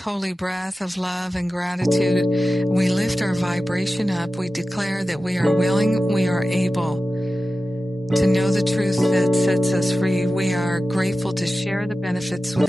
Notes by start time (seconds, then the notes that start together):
1.82 B2 F#3 D4
1.87 A4 C#5
5.40 B2 F#3 D4
5.45 A4 C#5
8.10 B2 F#3 D4 A4 C#5
8.98 B2 F#3 D4
9.03 A4 C#5
12.56 B2 F#3 D4
12.61 A4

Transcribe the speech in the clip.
holy breath of love and gratitude. We lift our vibration up. We declare that we are willing, we are able to know the truth that sets us free. We are grateful to share the benefits with